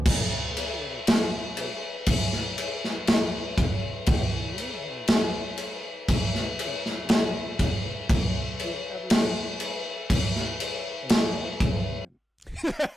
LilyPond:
\new DrumStaff \with { instrumentName = "Drums" } \drummode { \time 4/4 \tempo 4 = 60 <cymc bd>8 cymc8 <cymc sn>8 cymc8 <cymc bd>16 sn16 cymc16 sn16 <cymc sn>8 <cymc bd>8 | <cymc bd>8 cymc8 <cymc sn>8 cymc8 <cymc bd>16 sn16 cymc16 sn16 <cymc sn>8 <cymc bd>8 | <cymc bd>8 cymc8 <cymc sn>8 cymc8 <cymc bd>16 sn16 cymc8 <cymc sn>8 <cymc bd>8 | }